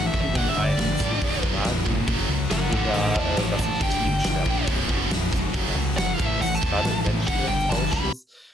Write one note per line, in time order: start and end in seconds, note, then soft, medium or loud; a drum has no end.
0.00 0.12 A2 medium
0.00 0.13 E3 medium
0.00 0.13 A3 medium
0.06 0.20 E5 medium
0.13 0.30 F#1 medium
0.13 0.33 A2 medium
0.13 0.34 E3 medium
0.13 0.34 A3 medium
0.13 kick medium
0.21 0.35 E5 medium
0.35 0.52 G1 medium
0.35 0.56 G2 medium
0.35 0.56 D3 medium
0.35 0.56 G3 loud
0.35 0.49 F#5 medium
0.35 kick loud
0.35 open hi-hat medium
0.49 0.63 E5 medium
0.57 0.73 G1 medium
0.57 0.78 G2 medium
0.57 0.78 D3 medium
0.57 0.79 G3 medium
0.63 1.47 D5 medium
0.77 0.94 G1 medium
0.77 0.99 G2 medium
0.77 1.00 D3 medium
0.77 1.01 G3 medium
0.77 snare loud
0.77 open hi-hat medium
1.00 1.17 A1 medium
1.00 1.20 G2 medium
1.00 1.21 D3 medium
1.00 1.21 G3 medium
1.00 kick medium
1.22 1.38 B0 medium
1.22 1.42 B1 medium
1.22 1.42 F#2 medium
1.22 1.43 B2 medium
1.22 kick loud
1.22 open hi-hat medium
1.43 1.60 F#1 medium
1.43 1.63 B1 medium
1.43 1.63 F#2 medium
1.43 1.64 B2 medium
1.43 kick medium
1.64 1.81 B0 medium
1.64 1.85 B1 medium
1.64 1.86 F#2 medium
1.64 1.87 B2 medium
1.64 snare loud
1.64 open hi-hat medium
1.86 2.03 G1 medium
1.86 2.07 B1 medium
1.86 2.07 F#2 medium
1.86 2.07 B2 medium
1.86 kick medium
2.07 2.25 F#1 medium
2.07 2.29 F#2 medium
2.07 2.30 C#3 medium
2.07 2.30 F#3 loud
2.07 kick loud
2.07 open hi-hat medium
2.29 2.46 C#2 medium
2.29 2.50 F#2 medium
2.29 2.51 C#3 medium
2.29 2.51 F#3 medium
2.50 2.68 F#1 medium
2.50 2.72 F#2 medium
2.50 2.72 C#3 medium
2.50 2.72 F#3 medium
2.50 2.72 A#4 medium
2.50 2.73 F#5 loud
2.50 snare loud
2.50 open hi-hat medium
2.73 2.90 A1 medium
2.73 2.93 A2 medium
2.73 2.93 E3 loud
2.73 2.94 A3 medium
2.73 2.92 A4 medium
2.73 2.93 F#5 loud
2.73 kick loud
2.93 3.11 A1 medium
2.93 3.15 A2 medium
2.93 3.15 E3 medium
2.93 3.16 A3 medium
2.93 3.14 A4 medium
2.93 3.15 F#5 medium
2.93 open hi-hat medium
3.15 3.33 E2 medium
3.15 3.38 A2 medium
3.15 3.38 E3 medium
3.15 3.39 A3 medium
3.15 3.36 C#5 medium
3.15 3.37 A5 loud
3.15 kick medium
3.37 3.54 A1 medium
3.37 3.58 A2 medium
3.37 3.58 E3 medium
3.37 3.59 A3 medium
3.37 3.58 C#5 medium
3.37 3.59 A5 medium
3.37 snare loud
3.37 open hi-hat medium
3.59 3.76 A1 medium
3.59 3.79 A2 medium
3.59 3.80 E3 medium
3.59 3.80 A3 medium
3.59 3.80 C#5 medium
3.59 3.81 A5 loud
3.59 kick medium
3.80 3.98 G1 medium
3.80 4.02 G2 medium
3.80 4.02 D3 loud
3.80 4.03 G3 loud
3.80 4.66 G5 loud
3.80 kick loud
3.80 open hi-hat medium
4.03 4.20 G1 medium
4.03 4.22 G2 medium
4.03 4.23 D3 medium
4.03 4.23 G3 medium
4.23 4.41 G1 medium
4.23 4.44 G2 medium
4.23 4.45 D3 medium
4.23 4.45 G3 medium
4.23 snare loud
4.23 open hi-hat medium
4.45 4.63 A#1 medium
4.45 4.66 G2 medium
4.45 4.66 D3 loud
4.45 4.66 G3 loud
4.45 kick medium
4.67 4.84 B0 medium
4.67 4.88 B1 medium
4.67 4.90 F#2 medium
4.67 4.90 B2 medium
4.67 kick loud
4.67 open hi-hat medium
4.89 5.06 F#1 medium
4.89 5.09 B1 medium
4.89 5.10 F#2 medium
4.89 5.10 B2 medium
4.89 kick medium
5.10 5.27 B0 medium
5.10 5.31 B1 medium
5.10 5.32 F#2 medium
5.10 5.32 B2 medium
5.10 snare loud
5.10 open hi-hat medium
5.32 5.49 F1 medium
5.32 5.53 B1 medium
5.32 5.53 F#2 medium
5.32 5.53 B2 medium
5.32 kick medium
5.54 5.71 F#1 medium
5.54 5.74 F#2 medium
5.54 5.75 C#3 loud
5.54 5.75 F#3 loud
5.54 kick loud
5.54 open hi-hat medium
5.75 5.92 C#2 medium
5.75 5.97 F#2 medium
5.75 5.98 C#3 medium
5.75 5.98 F#3 medium
5.96 6.13 F#1 medium
5.96 6.18 F#2 medium
5.96 6.19 C#3 medium
5.96 6.19 F#3 loud
5.96 6.13 F#5 loud
5.96 snare loud
5.96 open hi-hat medium
6.13 6.25 F5 loud
6.20 6.36 A1 medium
6.20 6.41 A2 medium
6.20 6.41 E3 medium
6.20 6.42 A3 loud
6.20 kick loud
6.25 6.40 E5 loud
6.40 6.57 A1 loud
6.40 6.63 A2 medium
6.40 6.63 E3 medium
6.40 6.64 A3 medium
6.40 6.55 F#5 medium
6.40 open hi-hat medium
6.55 6.97 A5 loud
6.63 6.79 E2 medium
6.63 6.84 A2 medium
6.63 6.84 E3 medium
6.63 6.85 A3 medium
6.63 kick medium
6.83 7.00 A1 loud
6.83 7.06 A2 medium
6.83 7.05 E3 medium
6.83 7.06 A3 medium
6.83 snare loud
6.83 open hi-hat medium
7.06 7.23 A1 medium
7.06 7.26 A2 medium
7.06 7.26 E3 medium
7.06 7.27 A3 medium
7.06 kick medium
7.27 7.44 G1 loud
7.27 7.48 G2 loud
7.27 7.49 D3 loud
7.27 7.49 G3 medium
7.27 7.48 F#5 loud
7.27 kick loud
7.27 open hi-hat medium
7.48 7.65 G1 medium
7.48 7.70 G2 medium
7.48 7.71 D3 medium
7.48 7.71 G3 medium
7.48 7.69 G5 loud
7.69 7.87 G1 medium
7.69 7.91 G2 medium
7.69 7.92 D3 medium
7.69 7.93 G3 medium
7.69 7.91 A5 loud
7.69 snare loud
7.69 open hi-hat medium
7.92 8.09 C#2 medium
7.92 8.13 G2 medium
7.92 8.13 D3 loud
7.92 8.13 G3 loud
7.92 8.13 B5 loud
7.92 kick medium